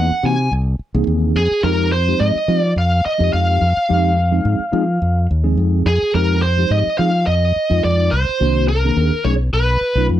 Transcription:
0.00 0.25 F#5 medium
0.11 muted fingered electric bass stroke soft
0.23 0.48 C3 medium
0.23 0.33 E3 medium
0.23 0.33 A#3 medium
0.23 0.33 C4 medium
0.23 0.33 D#4 medium
0.23 0.33 F#4 medium
0.23 0.51 G#5 medium
0.51 0.76 C2 medium
0.79 muted fingered electric bass stroke soft
0.94 1.06 C2 medium
0.94 1.36 E3 medium
0.94 1.36 A#3 medium
0.94 1.36 C4 medium
0.94 1.36 D#4 medium
0.94 1.36 G#4 medium
1.07 1.32 D#2 medium
1.35 1.49 F2 medium
1.35 1.64 G#4 medium
1.51 muted fingered electric bass stroke soft
1.63 2.13 F2 medium
1.63 1.90 F3 medium
1.63 1.91 G#3 medium
1.63 1.90 C4 medium
1.63 1.91 D#4 medium
1.63 1.90 G4 medium
1.63 1.92 A#4 medium
1.92 2.21 C5 medium
2.07 2.33 F3 medium
2.07 2.34 G#3 medium
2.07 2.34 C4 medium
2.07 2.34 D#4 medium
2.07 2.34 G4 medium
2.20 2.34 G#2 medium
2.20 2.58 D#5 medium
2.36 muted fingered electric bass stroke soft
2.48 2.58 F3 medium
2.48 2.73 F3 medium
2.48 2.58 G#3 medium
2.48 2.58 C4 medium
2.48 2.58 D#4 medium
2.48 2.58 G4 medium
2.58 2.72 D5 medium
2.63 2.69 D#4 soft
2.63 2.70 G#4 soft
2.76 3.01 F2 medium
2.76 3.05 F5 medium
3.05 3.33 D#5 medium
3.05 muted fingered electric bass stroke soft
3.18 3.31 F2 medium
3.18 3.62 F3 medium
3.18 3.62 G#3 medium
3.18 3.62 C4 medium
3.18 3.62 D#4 medium
3.18 3.62 G4 medium
3.33 3.58 F2 medium
3.33 5.26 F5 medium
3.62 3.75 F2 medium
3.77 muted fingered electric bass stroke soft
3.89 4.39 F2 medium
3.89 4.15 F3 medium
3.89 4.15 G#3 medium
3.89 4.15 C4 medium
3.89 4.16 D#4 medium
3.89 4.16 G4 medium
4.32 4.58 F3 medium
4.32 4.58 G#3 medium
4.32 4.58 C4 medium
4.32 4.58 D#4 medium
4.32 4.58 G#4 medium
4.45 4.58 G#2 medium
4.59 muted fingered electric bass stroke soft
4.72 4.82 F3 loud
4.72 4.98 F3 medium
4.72 4.82 G#3 medium
4.72 4.83 C4 medium
4.72 4.82 D#4 medium
4.72 4.83 G#4 loud
4.88 4.94 D#4 soft
4.88 4.94 A#4 soft
5.02 5.26 F2 medium
5.31 5.56 D#2 medium
5.44 5.85 F3 medium
5.44 5.85 G#3 medium
5.44 5.85 C4 medium
5.44 5.85 D#4 medium
5.44 5.85 G#4 medium
5.57 5.83 F2 medium
5.86 5.99 F2 medium
5.86 6.15 G#4 medium
6.02 muted fingered electric bass stroke soft
6.14 6.63 F2 medium
6.14 6.41 F3 medium
6.14 6.41 G#3 medium
6.14 6.41 C4 medium
6.14 6.41 D#4 medium
6.14 6.41 G4 medium
6.14 6.41 A#4 medium
6.42 6.71 C5 medium
6.57 6.84 F3 medium
6.57 6.84 G#3 medium
6.57 6.84 C4 medium
6.57 6.84 D#4 medium
6.57 6.84 G4 medium
6.70 6.84 G#2 medium
6.70 6.98 D#5 medium
6.87 muted fingered electric bass stroke soft
6.98 7.09 F3 medium
6.98 7.24 F3 medium
6.98 7.09 G#3 medium
6.98 7.09 C4 medium
6.98 7.09 D#4 medium
6.98 7.09 G#4 medium
6.98 7.26 F5 medium
7.27 7.52 F2 medium
7.27 7.84 D#5 medium
7.56 muted fingered electric bass stroke soft
7.69 7.82 F2 medium
7.69 8.11 F3 medium
7.69 8.11 G#3 medium
7.69 8.11 C4 medium
7.69 8.11 D#4 medium
7.69 8.12 F4 medium
7.84 8.09 F2 medium
7.84 8.13 D5 medium
8.11 8.26 C2 medium
8.11 8.68 C5 medium
8.40 8.90 C2 medium
8.40 8.67 D#3 medium
8.40 8.67 A#3 medium
8.40 8.67 C4 medium
8.40 8.67 D4 medium
8.40 8.67 F#4 loud
8.68 9.27 A#4 medium
8.84 9.10 D#3 medium
8.84 9.10 A#3 medium
8.84 9.10 C4 medium
8.84 9.10 D4 medium
8.84 9.10 G#4 medium
8.97 9.10 D#2 medium
9.24 9.49 B1 medium
9.24 9.34 F#3 medium
9.24 9.34 A3 medium
9.24 9.34 C#4 medium
9.24 9.34 D#4 medium
9.24 9.35 G#4 loud
9.24 9.32 C#5 medium
9.53 9.78 B1 medium
9.53 10.06 B4 medium
9.81 muted fingered electric bass stroke soft
9.95 10.07 B1 medium
9.95 10.20 F#3 medium
9.95 10.20 A3 medium
9.95 10.20 C#4 medium
9.95 10.20 D#4 medium
9.95 10.20 F4 medium
10.09 10.20 F2 medium

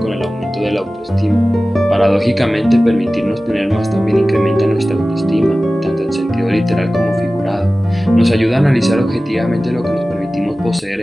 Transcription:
0.00 0.75 C3 medium
0.00 0.97 A3 medium
0.00 0.54 F4 medium
0.00 0.19 A4 medium
0.21 0.64 A4 medium
0.42 1.08 F5 medium
0.65 1.08 A4 medium
0.86 1.08 F4 medium
1.09 2.39 G2 medium
1.30 2.31 A#3 medium
1.54 1.75 A#4 medium
1.75 2.11 D5 loud
1.99 2.84 A#4 medium
2.21 3.17 D4 medium
2.43 3.39 D3 medium
2.64 3.60 A#3 medium
2.85 3.25 A#4 medium
3.07 3.71 D5 medium
3.26 3.70 A#4 medium
3.49 3.71 D4 medium
3.70 4.95 A2 medium
3.91 4.88 G3 medium
4.13 4.54 G4 medium
4.35 4.69 C#5 medium
4.56 5.41 G4 medium
4.78 5.76 C#4 medium
4.99 5.97 E3 medium
5.21 6.19 G3 medium
5.42 5.84 G4 medium
5.63 6.29 C#5 medium
5.85 6.29 G4 medium
6.08 6.30 C#4 medium
6.29 7.57 A#2 medium
6.51 7.50 F3 medium
6.72 7.16 F4 medium
6.94 7.30 D5 loud
7.17 7.61 F4 medium
7.39 7.61 D4 medium
7.60 8.28 G2 medium
7.84 8.05 F3 medium
8.06 8.28 F3 medium
8.06 8.28 A#3 medium
8.32 9.05 A2 medium
8.56 8.80 G3 medium
8.81 9.04 G3 medium
8.81 9.05 C#4 medium
9.08 10.55 D3 medium
9.34 10.46 F3 medium
9.60 10.09 F4 medium
9.84 10.24 D5 medium
10.10 10.79 F4 medium
10.34 10.79 D4 medium
10.59 10.79 F3 medium

